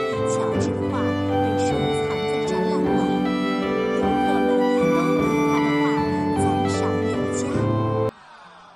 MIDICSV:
0, 0, Header, 1, 7, 480
1, 0, Start_track
1, 0, Tempo, 389105
1, 662, Time_signature, 3, 2, 24, 8
1, 9981, End_track
2, 0, Start_track
2, 0, Title_t, "Violin"
2, 0, Program_c, 0, 40
2, 0, Note_on_c, 0, 76, 71
2, 165, Note_on_c, 0, 72, 74
2, 184, Note_off_c, 0, 76, 0
2, 638, Note_off_c, 0, 72, 0
2, 646, Note_on_c, 0, 74, 69
2, 744, Note_off_c, 0, 74, 0
2, 1010, Note_on_c, 0, 71, 66
2, 1129, Note_off_c, 0, 71, 0
2, 1137, Note_on_c, 0, 74, 80
2, 1609, Note_off_c, 0, 74, 0
2, 1616, Note_on_c, 0, 79, 77
2, 2099, Note_on_c, 0, 78, 79
2, 2118, Note_off_c, 0, 79, 0
2, 2576, Note_off_c, 0, 78, 0
2, 2588, Note_on_c, 0, 78, 80
2, 3037, Note_off_c, 0, 78, 0
2, 3045, Note_on_c, 0, 81, 79
2, 3516, Note_off_c, 0, 81, 0
2, 3532, Note_on_c, 0, 79, 82
2, 4018, Note_on_c, 0, 76, 90
2, 4037, Note_off_c, 0, 79, 0
2, 4469, Note_on_c, 0, 74, 75
2, 4488, Note_off_c, 0, 76, 0
2, 4951, Note_off_c, 0, 74, 0
2, 4959, Note_on_c, 0, 79, 92
2, 5664, Note_off_c, 0, 79, 0
2, 5689, Note_on_c, 0, 83, 77
2, 5913, Note_off_c, 0, 83, 0
2, 5921, Note_on_c, 0, 86, 84
2, 6387, Note_off_c, 0, 86, 0
2, 6403, Note_on_c, 0, 86, 87
2, 6873, Note_on_c, 0, 83, 93
2, 6891, Note_off_c, 0, 86, 0
2, 7361, Note_on_c, 0, 81, 74
2, 7380, Note_off_c, 0, 83, 0
2, 7841, Note_on_c, 0, 79, 77
2, 7860, Note_off_c, 0, 81, 0
2, 8206, Note_on_c, 0, 76, 67
2, 8224, Note_off_c, 0, 79, 0
2, 8312, Note_on_c, 0, 74, 69
2, 8331, Note_off_c, 0, 76, 0
2, 8675, Note_off_c, 0, 74, 0
2, 8686, Note_on_c, 0, 76, 61
2, 8806, Note_on_c, 0, 74, 71
2, 8824, Note_off_c, 0, 76, 0
2, 9162, Note_off_c, 0, 74, 0
2, 9169, Note_on_c, 0, 71, 59
2, 9286, Note_off_c, 0, 71, 0
2, 9294, Note_on_c, 0, 72, 70
2, 9981, Note_off_c, 0, 72, 0
2, 9981, End_track
3, 0, Start_track
3, 0, Title_t, "Recorder"
3, 0, Program_c, 1, 74
3, 0, Note_on_c, 1, 69, 72
3, 652, Note_on_c, 1, 67, 57
3, 670, Note_off_c, 1, 69, 0
3, 1124, Note_off_c, 1, 67, 0
3, 1132, Note_on_c, 1, 72, 61
3, 1189, Note_on_c, 1, 71, 66
3, 1202, Note_off_c, 1, 72, 0
3, 2075, Note_off_c, 1, 71, 0
3, 2092, Note_on_c, 1, 69, 73
3, 3030, Note_off_c, 1, 69, 0
3, 3042, Note_on_c, 1, 66, 60
3, 3517, Note_on_c, 1, 67, 67
3, 3535, Note_off_c, 1, 66, 0
3, 4476, Note_off_c, 1, 67, 0
3, 4484, Note_on_c, 1, 71, 63
3, 4526, Note_on_c, 1, 69, 68
3, 4538, Note_off_c, 1, 71, 0
3, 4947, Note_off_c, 1, 69, 0
3, 4954, Note_on_c, 1, 67, 66
3, 5409, Note_off_c, 1, 67, 0
3, 5416, Note_on_c, 1, 71, 77
3, 6401, Note_on_c, 1, 69, 72
3, 6419, Note_off_c, 1, 71, 0
3, 7492, Note_off_c, 1, 69, 0
3, 7841, Note_on_c, 1, 67, 64
3, 8325, Note_on_c, 1, 69, 66
3, 8344, Note_off_c, 1, 67, 0
3, 8788, Note_on_c, 1, 67, 57
3, 8807, Note_off_c, 1, 69, 0
3, 9290, Note_on_c, 1, 64, 51
3, 9308, Note_off_c, 1, 67, 0
3, 9730, Note_off_c, 1, 64, 0
3, 9778, Note_on_c, 1, 69, 65
3, 9981, Note_off_c, 1, 69, 0
3, 9981, End_track
4, 0, Start_track
4, 0, Title_t, "Harp"
4, 0, Program_c, 2, 46
4, 0, Note_on_c, 2, 48, 44
4, 0, Note_on_c, 2, 55, 53
4, 0, Note_on_c, 2, 60, 41
4, 0, Note_on_c, 2, 67, 42
4, 126, Note_off_c, 2, 60, 0
4, 141, Note_on_c, 2, 60, 42
4, 147, Note_off_c, 2, 67, 0
4, 161, Note_on_c, 2, 67, 40
4, 176, Note_on_c, 2, 45, 45
4, 623, Note_on_c, 2, 62, 40
4, 634, Note_on_c, 2, 71, 42
4, 647, Note_on_c, 2, 43, 49
4, 661, Note_off_c, 2, 60, 0
4, 678, Note_off_c, 2, 48, 0
4, 679, Note_off_c, 2, 45, 0
4, 1089, Note_off_c, 2, 62, 0
4, 1104, Note_on_c, 2, 62, 40
4, 1110, Note_off_c, 2, 71, 0
4, 1125, Note_on_c, 2, 71, 41
4, 1574, Note_off_c, 2, 62, 0
4, 1589, Note_on_c, 2, 62, 44
4, 1591, Note_off_c, 2, 71, 0
4, 1606, Note_on_c, 2, 71, 44
4, 2042, Note_on_c, 2, 57, 47
4, 2046, Note_off_c, 2, 62, 0
4, 2060, Note_on_c, 2, 62, 47
4, 2071, Note_on_c, 2, 69, 43
4, 2083, Note_on_c, 2, 50, 50
4, 2108, Note_off_c, 2, 67, 0
4, 2111, Note_off_c, 2, 43, 0
4, 2111, Note_off_c, 2, 71, 0
4, 2121, Note_off_c, 2, 55, 0
4, 2516, Note_off_c, 2, 57, 0
4, 2531, Note_on_c, 2, 57, 46
4, 2533, Note_off_c, 2, 62, 0
4, 2541, Note_off_c, 2, 69, 0
4, 2548, Note_on_c, 2, 62, 45
4, 2556, Note_on_c, 2, 69, 44
4, 2983, Note_off_c, 2, 57, 0
4, 2998, Note_on_c, 2, 57, 43
4, 3002, Note_off_c, 2, 62, 0
4, 3017, Note_on_c, 2, 62, 43
4, 3025, Note_off_c, 2, 69, 0
4, 3039, Note_on_c, 2, 69, 46
4, 3052, Note_on_c, 2, 54, 52
4, 3463, Note_on_c, 2, 59, 50
4, 3467, Note_off_c, 2, 62, 0
4, 3482, Note_on_c, 2, 62, 48
4, 3498, Note_on_c, 2, 67, 46
4, 3513, Note_on_c, 2, 55, 49
4, 3521, Note_off_c, 2, 57, 0
4, 3541, Note_off_c, 2, 50, 0
4, 3542, Note_off_c, 2, 69, 0
4, 3548, Note_off_c, 2, 54, 0
4, 4413, Note_off_c, 2, 59, 0
4, 4428, Note_on_c, 2, 59, 47
4, 4433, Note_off_c, 2, 62, 0
4, 4442, Note_off_c, 2, 67, 0
4, 4448, Note_on_c, 2, 62, 49
4, 4457, Note_on_c, 2, 67, 46
4, 4906, Note_off_c, 2, 59, 0
4, 4921, Note_on_c, 2, 59, 47
4, 4923, Note_off_c, 2, 62, 0
4, 4937, Note_off_c, 2, 67, 0
4, 4938, Note_on_c, 2, 62, 49
4, 4952, Note_on_c, 2, 67, 47
4, 5867, Note_off_c, 2, 59, 0
4, 5882, Note_on_c, 2, 59, 45
4, 5887, Note_off_c, 2, 62, 0
4, 5901, Note_on_c, 2, 62, 46
4, 5902, Note_off_c, 2, 67, 0
4, 5917, Note_on_c, 2, 67, 43
4, 5935, Note_on_c, 2, 52, 52
4, 6363, Note_off_c, 2, 62, 0
4, 6368, Note_on_c, 2, 57, 43
4, 6378, Note_on_c, 2, 62, 48
4, 6396, Note_off_c, 2, 59, 0
4, 6403, Note_on_c, 2, 66, 44
4, 6406, Note_off_c, 2, 55, 0
4, 6414, Note_off_c, 2, 67, 0
4, 6415, Note_on_c, 2, 50, 52
4, 6423, Note_off_c, 2, 52, 0
4, 7302, Note_off_c, 2, 57, 0
4, 7317, Note_on_c, 2, 57, 45
4, 7318, Note_off_c, 2, 62, 0
4, 7326, Note_off_c, 2, 66, 0
4, 7333, Note_on_c, 2, 62, 44
4, 7341, Note_on_c, 2, 66, 43
4, 7365, Note_on_c, 2, 42, 48
4, 7772, Note_off_c, 2, 62, 0
4, 7779, Note_on_c, 2, 59, 45
4, 7787, Note_on_c, 2, 62, 43
4, 7809, Note_on_c, 2, 67, 45
4, 7821, Note_on_c, 2, 43, 50
4, 7834, Note_off_c, 2, 57, 0
4, 7845, Note_off_c, 2, 66, 0
4, 7858, Note_off_c, 2, 42, 0
4, 7862, Note_off_c, 2, 50, 0
4, 8793, Note_on_c, 2, 47, 44
4, 9246, Note_on_c, 2, 57, 40
4, 9261, Note_on_c, 2, 72, 40
4, 9270, Note_on_c, 2, 64, 42
4, 9277, Note_off_c, 2, 59, 0
4, 9281, Note_off_c, 2, 62, 0
4, 9292, Note_off_c, 2, 67, 0
4, 9296, Note_on_c, 2, 45, 44
4, 9298, Note_off_c, 2, 43, 0
4, 9303, Note_off_c, 2, 47, 0
4, 9981, Note_off_c, 2, 45, 0
4, 9981, Note_off_c, 2, 57, 0
4, 9981, Note_off_c, 2, 64, 0
4, 9981, Note_off_c, 2, 72, 0
4, 9981, End_track
5, 0, Start_track
5, 0, Title_t, "Trombone"
5, 0, Program_c, 3, 57
5, 0, Note_on_c, 3, 60, 62
5, 140, Note_off_c, 3, 60, 0
5, 191, Note_on_c, 3, 60, 49
5, 667, Note_on_c, 3, 59, 58
5, 685, Note_off_c, 3, 60, 0
5, 1128, Note_off_c, 3, 59, 0
5, 1136, Note_on_c, 3, 59, 60
5, 1608, Note_off_c, 3, 59, 0
5, 1623, Note_on_c, 3, 59, 51
5, 2094, Note_on_c, 3, 57, 58
5, 2113, Note_off_c, 3, 59, 0
5, 2567, Note_off_c, 3, 57, 0
5, 2574, Note_on_c, 3, 57, 61
5, 3042, Note_off_c, 3, 57, 0
5, 3053, Note_on_c, 3, 57, 59
5, 3527, Note_on_c, 3, 59, 59
5, 3546, Note_off_c, 3, 57, 0
5, 4471, Note_off_c, 3, 59, 0
5, 4478, Note_on_c, 3, 59, 57
5, 4949, Note_off_c, 3, 59, 0
5, 4963, Note_on_c, 3, 59, 64
5, 5900, Note_off_c, 3, 59, 0
5, 5913, Note_on_c, 3, 59, 53
5, 6396, Note_on_c, 3, 57, 63
5, 6415, Note_off_c, 3, 59, 0
5, 7019, Note_off_c, 3, 57, 0
5, 7356, Note_on_c, 3, 57, 54
5, 7835, Note_on_c, 3, 59, 55
5, 7853, Note_off_c, 3, 57, 0
5, 8314, Note_off_c, 3, 59, 0
5, 8323, Note_on_c, 3, 59, 55
5, 8792, Note_off_c, 3, 59, 0
5, 8807, Note_on_c, 3, 59, 54
5, 9298, Note_on_c, 3, 60, 58
5, 9317, Note_off_c, 3, 59, 0
5, 9981, Note_off_c, 3, 60, 0
5, 9981, End_track
6, 0, Start_track
6, 0, Title_t, "Cello"
6, 0, Program_c, 4, 42
6, 0, Note_on_c, 4, 48, 59
6, 130, Note_off_c, 4, 48, 0
6, 177, Note_on_c, 4, 45, 54
6, 657, Note_on_c, 4, 43, 62
6, 676, Note_off_c, 4, 45, 0
6, 2097, Note_off_c, 4, 43, 0
6, 2102, Note_on_c, 4, 50, 67
6, 3050, Note_on_c, 4, 54, 59
6, 3069, Note_off_c, 4, 50, 0
6, 3526, Note_on_c, 4, 55, 67
6, 3545, Note_off_c, 4, 54, 0
6, 5933, Note_on_c, 4, 52, 58
6, 5951, Note_off_c, 4, 55, 0
6, 6399, Note_on_c, 4, 50, 68
6, 6417, Note_off_c, 4, 52, 0
6, 7359, Note_on_c, 4, 42, 59
6, 7377, Note_off_c, 4, 50, 0
6, 7835, Note_off_c, 4, 42, 0
6, 7846, Note_on_c, 4, 43, 61
6, 8784, Note_off_c, 4, 43, 0
6, 8802, Note_on_c, 4, 47, 53
6, 9286, Note_on_c, 4, 45, 60
6, 9305, Note_off_c, 4, 47, 0
6, 9981, Note_off_c, 4, 45, 0
6, 9981, End_track
7, 0, Start_track
7, 0, Title_t, "Frame drum"
7, 195, Note_on_c, 9, 64, 48
7, 318, Note_off_c, 9, 64, 0
7, 435, Note_on_c, 9, 64, 47
7, 558, Note_off_c, 9, 64, 0
7, 673, Note_on_c, 9, 64, 76
7, 796, Note_off_c, 9, 64, 0
7, 1629, Note_on_c, 9, 64, 46
7, 1752, Note_off_c, 9, 64, 0
7, 1871, Note_on_c, 9, 64, 49
7, 1994, Note_off_c, 9, 64, 0
7, 2114, Note_on_c, 9, 64, 68
7, 2238, Note_off_c, 9, 64, 0
7, 3051, Note_on_c, 9, 64, 47
7, 3174, Note_off_c, 9, 64, 0
7, 3293, Note_on_c, 9, 64, 51
7, 3416, Note_off_c, 9, 64, 0
7, 3530, Note_on_c, 9, 64, 75
7, 3653, Note_off_c, 9, 64, 0
7, 4480, Note_on_c, 9, 64, 48
7, 4603, Note_off_c, 9, 64, 0
7, 4727, Note_on_c, 9, 64, 50
7, 4850, Note_off_c, 9, 64, 0
7, 4965, Note_on_c, 9, 64, 74
7, 5088, Note_off_c, 9, 64, 0
7, 5916, Note_on_c, 9, 64, 49
7, 6039, Note_off_c, 9, 64, 0
7, 6164, Note_on_c, 9, 64, 45
7, 6288, Note_off_c, 9, 64, 0
7, 6401, Note_on_c, 9, 64, 74
7, 6524, Note_off_c, 9, 64, 0
7, 7366, Note_on_c, 9, 64, 44
7, 7489, Note_off_c, 9, 64, 0
7, 7609, Note_on_c, 9, 64, 50
7, 7733, Note_off_c, 9, 64, 0
7, 7842, Note_on_c, 9, 64, 72
7, 7966, Note_off_c, 9, 64, 0
7, 8808, Note_on_c, 9, 64, 46
7, 8931, Note_off_c, 9, 64, 0
7, 9050, Note_on_c, 9, 64, 46
7, 9174, Note_off_c, 9, 64, 0
7, 9305, Note_on_c, 9, 64, 73
7, 9428, Note_off_c, 9, 64, 0
7, 9981, End_track
0, 0, End_of_file